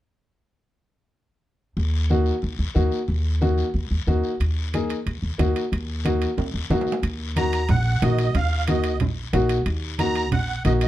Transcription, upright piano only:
2.10 A#3 D#4 F#4
2.75 A#3 D#4 F#4
3.41 A#3 D#4 F#4
4.07 A#3 D#4 F#4
4.74 A#3 D#4 G#4
5.38 A#3 D#4 F#4
6.05 A#3 D#4 F#4
6.70 A#3 D#4 F#4
7.36 A#3 D#4 F#4
8.02 A#3 D#4 F#4
8.68 A#3 D#4 F#4
9.33 A#3 D#4 F#4
9.99 A#3 D#4 F#4
10.65 A#3 D#4 F#4

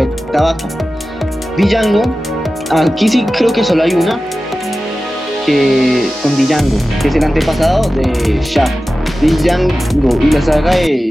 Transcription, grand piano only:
Already playing: A#4
0.28 A#4
0.80 D#4
1.21 D#4
1.62 A#4
1.94 A#4
2.45 D#4
2.87 D#4
3.28 B4
3.59 B4
4.11 F#4
4.52 F#4

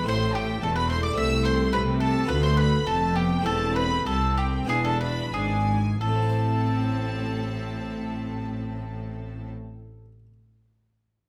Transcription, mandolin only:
0.08 C5
0.35 G4
0.63 A4
0.76 B4
0.90 C5
1.03 D5
1.17 E5
1.45 C5
1.73 B4
2.00 A4
2.29 B4
2.43 C5
2.57 B4
2.87 A4
3.16 G4
3.46 A4
3.76 B4
4.06 A4
4.38 G4
4.69 G#4
4.85 A4
5.01 B4
5.34 G#4
6.01 A4

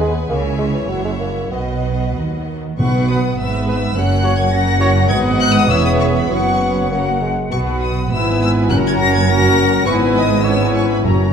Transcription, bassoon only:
0.00 G#3
0.30 A#3
0.59 G#3
0.73 E3
0.88 F#3
1.05 G#3
1.20 A#3
1.51 B3
2.79 B3
3.96 C#4
5.10 B3
6.91 A#3
7.21 G#3
7.51 B3
8.71 C#4
9.86 B3
10.44 B3
11.05 C#4

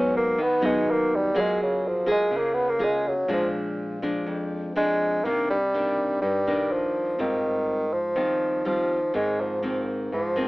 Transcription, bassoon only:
Already playing: C#4
0.17 A#3
0.42 B3
0.66 G#3
0.91 A#3
1.15 G3
1.39 G#3
1.62 C#3
1.88 F3
2.11 G#3
2.37 A#3
2.53 B3
2.69 A#3
2.84 G#3
3.08 F#3
3.33 F3
4.77 G#3
5.25 A#3
5.50 G3
6.22 G3
6.72 F3
7.21 D#3
7.93 F3
8.67 F3
9.15 G#3
9.40 F3
10.13 F3

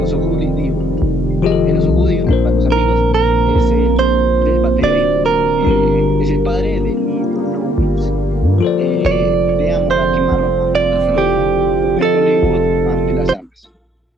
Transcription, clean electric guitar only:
Already playing: A4
2.72 A#4
3.14 A#4
3.99 C5
4.84 D5
5.26 A#4
9.06 D5
9.91 C5
10.75 D5
11.18 G4
12.02 A4
13.29 C5

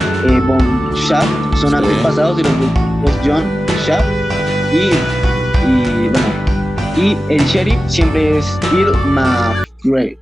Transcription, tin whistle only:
Already playing: F#6
0.29 E6
0.61 E6
0.66 D6
0.92 D6
1.09 E6
1.13 D6
1.26 C#6
1.30 D6
8.64 E6
8.94 D6
9.55 G#6
9.59 F#6

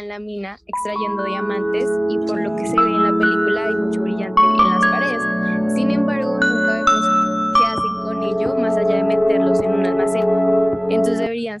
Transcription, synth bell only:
0.73 B5
0.96 C#6
1.19 F#6
2.78 E6
3.23 F#6
4.37 C#6
4.59 D6
4.83 G#6
6.42 F#6
6.87 E6
7.55 D6

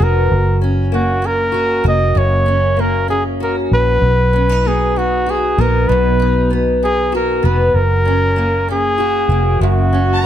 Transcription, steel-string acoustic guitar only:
Already playing: B2 D4 F#4
0.00 B3
0.61 C#4
0.92 A#3
1.22 C#4
1.52 F#4
1.84 A#3
2.15 F#2
2.46 C#4
2.77 A#3
3.08 C#4
3.40 F#4
4.33 C#4
4.49 D#4
4.65 B3
4.96 D#4
5.26 F#4
5.58 B3
5.89 B2
6.19 D#4
6.50 B3
6.83 D#4
7.12 F#4
7.43 B3
8.05 C#4
8.36 A#3
8.68 C#4
8.98 F#4
9.30 A#3
9.61 F#2
9.93 C#4
10.22 A#3

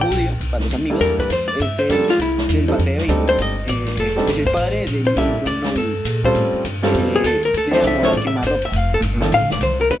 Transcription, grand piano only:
0.90 G3 A#3 D4 E4 A4
1.90 G3 A#3 D4 F4 A4
2.68 G3 C4 D4 D#4 A4
3.09 G3 C4 D4 D#4 A4
4.16 G3 C4 D4 D#4 A4
5.17 G3 A#3 D4 E4 A4
6.24 G3 C4 C#4 F4 A4
6.82 G3 C4 C#4 F4 A4
7.71 F3 C4 D4 E4 A4
8.02 F3 C4 D4 E4 A4
9.21 F3 C4 D4 E4 A4

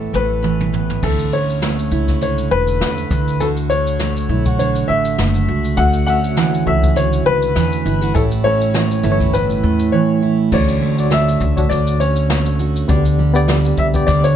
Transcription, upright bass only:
0.14 A1
1.03 D2
1.92 C#2
2.52 E1
2.81 E2
3.11 D2
4.29 B1
4.89 A1
5.19 F#1
5.48 C#2
5.78 D2
6.67 C#2
7.26 C#2
7.56 E2
7.86 G1
8.15 A1
9.04 G1
9.63 E2
10.52 D2
11.41 D2
11.71 D2
12.89 D2
13.78 D2
14.07 D2

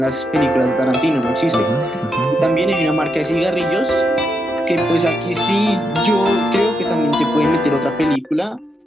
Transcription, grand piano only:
Already playing: C2 C3 C4 E4 G4 A4
0.06 C4 E4 G4
0.35 F1 F2 C4 F4 A4
0.65 C4 F4 G4
0.95 C4 F4 A4
1.24 C4 F4 A4
1.54 C4 F4 A4
1.82 C4 F4 A4
2.12 C4 F4 A4
2.41 C2 C3 C4 E4 G4
3.01 C4 E4 G4
3.31 C4 E4 G4
3.60 C4 E4 G4
3.89 C4 E4 G4
4.18 C4 E4 G4
4.48 C4 E4 G4
4.77 A#1 A#2 A#3 D4 F4
5.37 A#3 D4 F4
5.66 A#3 D4 F4
5.96 A#3 D4 F4
6.26 A#3 D4 F4
6.56 A#3 D4 F4
6.84 A#3 D4 E4
7.13 A#3 D4 F4
7.43 G1 G2 B3 D4 G4
7.72 B3 D4 G4
8.01 B3 D4 G4

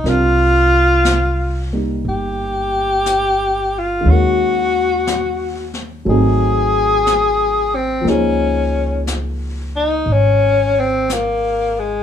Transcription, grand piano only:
0.04 G3 C4 D4 F4 A#4
1.73 G3 A#3 D#4 G4
4.01 D#3 G#3
4.06 C#4 F#4
4.12 A#4
6.05 F#3 A3 C4 D#4
6.10 G#4
8.01 F3 A#3
8.07 D#4 G#4
8.12 C5

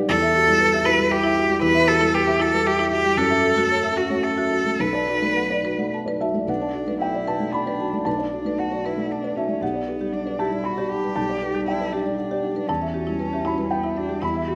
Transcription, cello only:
0.09 A4
0.85 B4
1.11 G4
1.63 B4
1.88 A4
2.15 G4
2.41 A4
2.67 G4
2.92 G4
3.17 A4
3.96 F#4
4.23 A4
4.80 B4
6.49 D4
7.01 E4
7.52 D4
8.05 D4
8.59 F#4
8.85 E4
9.11 D4
9.36 C#4
9.61 B3
10.13 D4
10.39 E4
10.65 F#4
10.90 G4
11.67 E4
11.92 D4
12.67 C#4
13.72 B3
13.97 D4
14.23 E4
14.48 F#4

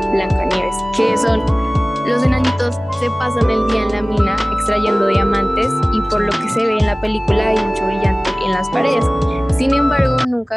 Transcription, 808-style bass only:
Already playing: E1
0.30 E1
1.28 B1
2.25 F#2
3.41 A1
4.18 A1
5.15 G1
5.63 D3
5.83 G1
6.80 G1
7.28 E1
8.05 E1
9.02 B1
9.22 B1
9.50 B1
9.99 B2

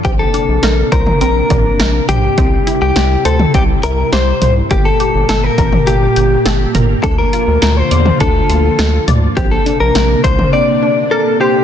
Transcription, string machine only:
0.05 C3 A#3 D4
2.38 G3 E4
4.71 A#2 A#3 G4
7.04 D3 F4
9.37 C3 A#3 D4

